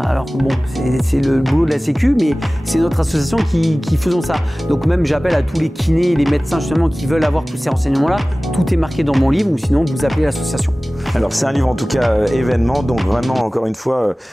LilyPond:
<<
  \new Staff \with { instrumentName = "Tine electric piano" } { \time 4/4 \key a \major \tempo 4 = 125 <d a b cis' fis'>4. <d a b cis' fis'>2 r8 | <e a b cis' gis'>4. <e a b cis' gis'>2~ <e a b cis' gis'>8 | <e a b cis' gis'>4. <e a b cis' gis'>2~ <e a b cis' gis'>8 | <d a b cis' fis'>4. <d a b cis' fis'>2~ <d a b cis' fis'>8 |
<d a b cis' fis'>4. <d a b cis' fis'>2 r8 | <e a b cis' gis'>4. <e a b cis' gis'>2~ <e a b cis' gis'>8 | <e a b cis' gis'>4. <e a b cis' gis'>2~ <e a b cis' gis'>8 | }
  \new Staff \with { instrumentName = "Fingered electric bass" } { \clef bass \time 4/4 \key a \major b,,16 r8 b,,16 b,16 b,,8. r16 a,,8. r16 a,8. | a,,16 r8 a,,16 a,16 a,,8. r16 e,,8. r16 a,8. | a,,16 r8 a,,16 a,16 a,,8. r16 e,,8. r16 cis,16 a,16 r16 | b,,16 r8 b,,16 b,16 b,,8. r16 a,,8. r16 b,8. |
b,,16 r8 b,,16 b,16 b,,8. r16 a,,8. r16 a,8. | a,,16 r8 a,,16 a,16 a,,8. r16 e,,8. r16 a,8. | a,,16 r8 a,,16 a,16 a,,8. r16 e,,8. r16 a,8. | }
  \new DrumStaff \with { instrumentName = "Drums" } \drummode { \time 4/4 bd8 hho16 ss16 <hc bd>16 ss16 hho8 bd8 hho8 <hc bd>8 hho8 | bd8 hho16 ss16 <hc bd>16 ss16 hho8 bd8 hho8 <hc bd>8 hho8 | bd8 hho16 ss16 <hc bd>16 ss16 hho8 bd8 hho8 <hc bd>8 hho8 | bd8 hho16 ss16 <hc bd>16 ss16 hho8 bd8 hho8 <hc bd>8 hho8 |
bd8 hho16 ss16 <hc bd>16 ss16 hho8 bd8 hho8 <hc bd>8 hho8 | bd8 hho16 ss16 <hc bd>16 ss16 hho8 bd8 hho8 <hc bd>8 hho8 | bd8 hho16 ss16 <hc bd>16 ss16 hho8 <bd ss>8 hho8 <hc bd>16 sn16 <hho sn>16 sn16 | }
>>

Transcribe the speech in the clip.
Alors que bon, c'est le boulot de la Sécu, mais c'est notre association qui, qui faisons ça. Donc même j'appelle à tous les kinés, les médecins justement qui veulent avoir tous ces renseignements-là. Tout est marqué dans mon livre, ou sinon vous appelez l'association. Alors c'est un livre en tout cas euh, événement, donc vraiment encore une fois,